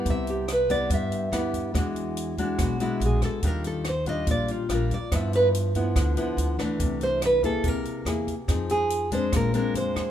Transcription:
Already playing: G3 B3 E4
0.06 C2 C3, kick, closed hi-hat
0.10 E5
0.27 G4, closed hi-hat
0.48 B4, cross-stick, closed hi-hat
0.69 G3 B3 E4 D5, kick, closed hi-hat
0.90 G2 E5, kick, closed hi-hat
1.12 closed hi-hat
1.32 D2 G3 B3 E4, cross-stick, closed hi-hat
1.53 kick, closed hi-hat
1.74 E2 E3 G#3 D4 F#4, kick, cross-stick, closed hi-hat
1.96 closed hi-hat
2.17 closed hi-hat
2.38 G#3 D4 F#4, kick, closed hi-hat
2.59 B1 B2, kick, cross-stick, closed hi-hat
2.63 F#4
2.80 G#3 D4 E4 F#4, closed hi-hat
3.00 A#1, closed hi-hat
3.05 G#4
3.22 A4, kick, cross-stick, closed hi-hat
3.43 D#2 D#3 G3 D4 F4, kick, closed hi-hat
3.47 A#4
3.64 A4, closed hi-hat
3.85 cross-stick, closed hi-hat
3.89 C5
4.06 G3 D4 F4 D#5, kick, closed hi-hat
4.27 A#1 A#2, kick, closed hi-hat
4.31 D5
4.48 F4, closed hi-hat
4.69 A#1 G3 D4 F4, cross-stick, closed hi-hat
4.74 A#4
4.91 D5, kick, closed hi-hat
5.12 G2 F3 B3 E4 E5, kick, cross-stick, closed hi-hat
5.33 B4, closed hi-hat
5.54 closed hi-hat
5.75 F3 B3 E4, kick, closed hi-hat
5.96 D2 D3, kick, cross-stick, closed hi-hat
6.17 F3 B3 E4, closed hi-hat
6.37 D2, closed hi-hat
6.59 E3 A3 D4, kick, cross-stick, closed hi-hat
6.80 C2 C3, kick, closed hi-hat
7.01 C5, closed hi-hat
7.22 B4, cross-stick, closed hi-hat
7.43 A#3 E4 G#4 A4, kick, closed hi-hat
7.64 C2 C3 A#4, kick, closed hi-hat
7.85 closed hi-hat
8.05 E2 A#3 E4 G#4, cross-stick, closed hi-hat
8.27 kick, closed hi-hat
8.48 F2 F3 C4 D#4 G#4, kick, cross-stick, closed hi-hat
8.69 G#4, closed hi-hat
8.90 closed hi-hat
9.11 G#3 C4 D4 C5, kick, closed hi-hat
9.32 A#1 A#2 A#4, kick, cross-stick, closed hi-hat
9.54 G#3 C4 D4 A#4, closed hi-hat
9.74 F2 C5, closed hi-hat
9.96 kick, cross-stick, closed hi-hat

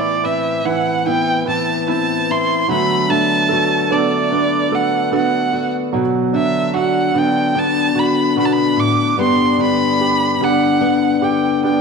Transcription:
Already playing: A2 E3 B3 E4
0.00 D5
0.24 C4 B4 E5
0.65 E3 E4 B4 F#5
1.06 B3 E4 G5
1.46 E3 B4 A5
1.87 C4 E4 B4 A5
2.31 E4 C6
2.68 D3 F#3 A3 B3 B5
2.72 F#4
3.09 A3 D4 A5
3.49 F#4 A4
3.90 A3 B3 D4 A4 D5
4.31 B3 D4
4.71 A3 A4 F#5
5.11 B3 D4 F#4 A4
5.16 F#5
5.53 F#4
5.93 B2 F#3
6.33 D3 D4 E5
6.74 D4 F#4 F#5
7.14 D3 B3 D4
7.18 G5
7.55 B3 D4
7.59 A5
7.95 D3 F#4
7.99 B5
8.36 B2 B3 D4 F#4 B5
8.45 A5
8.53 B5
8.76 A2 D6
9.17 G2 D3 B3 D4 G4
9.21 C6
9.58 D3 D4
9.63 B5
9.99 D4 G4
10.40 D3 B3 D4 G4 F#5
10.81 B3 D4
11.21 D3 G4 G5
11.63 B3 D4 G4 G5

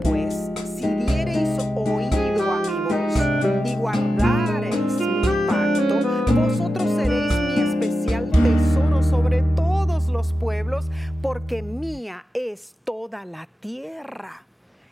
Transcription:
0.04 F1 F3 G#3 D#4 G4, kick, closed hi-hat
0.30 closed hi-hat
0.56 cross-stick, closed hi-hat
0.82 G#3 D#4 G4, closed hi-hat
1.08 C2 C3, kick, cross-stick, closed hi-hat
1.33 G#3 D#4 G4, closed hi-hat
1.59 closed hi-hat
1.85 G#3 D#4 G4, closed hi-hat
2.11 F1 F3 G#3 D#4 G4, kick, cross-stick, closed hi-hat
2.15 G#4
2.38 G4, closed hi-hat
2.64 F4, closed hi-hat
2.89 G#3 D#4 G4, closed hi-hat
3.15 C2 C3, kick, cross-stick, closed hi-hat
3.19 D4
3.41 G3 G#3 D#4 G4, closed hi-hat
3.67 closed hi-hat
3.93 G#3 C4 D4, cross-stick, closed hi-hat
4.19 A#2 F4, kick, closed hi-hat
4.46 G#3, closed hi-hat
4.71 G#3 C4 D4, cross-stick, closed hi-hat
4.97 F4, closed hi-hat
5.23 F2 F3 G4, kick, cross-stick, closed hi-hat
5.49 G#3 C4 D4, closed hi-hat
5.75 C#4, closed hi-hat
6.01 B3, closed hi-hat
6.27 A#2 G#3 C4 D4, kick, cross-stick, closed hi-hat
6.53 F3, closed hi-hat
6.78 G#3 C4 D4, closed hi-hat
6.83 G#3
7.04 D4, kick, closed hi-hat
7.30 F3, kick, cross-stick, closed hi-hat
7.56 G#3 C4 D4, closed hi-hat
7.82 closed hi-hat
8.08 kick, cross-stick, closed hi-hat
8.31 D#2 D#3 G3, kick, crash
8.36 A#3 D4

